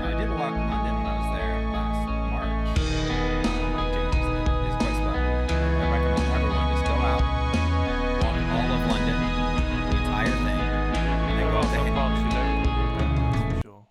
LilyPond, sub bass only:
\new Staff \with { instrumentName = "Sub bass" } { \clef bass \time 4/4 \key e \major \tempo 4 = 88 a,,8 r16 a,,16 a,,8 a,,8 a,,8 a,,8 a,,8 a,,8 | e,,8 e,,8 e,,8 e,,8 e,,8 e,,8 gis,,8 b,,8 | cis,8 cis,8 cis,8 cis,8 cis,8 cis,8 e,8 dis,,8 | e,,8 e,,8 e,,8 e,,8 e,,8 e,,8 gis,,8 gis,,8 |
a,,8 a,,8 a,,8 a,,8 a,,8 a,,8 cis,8 dis,,8 | }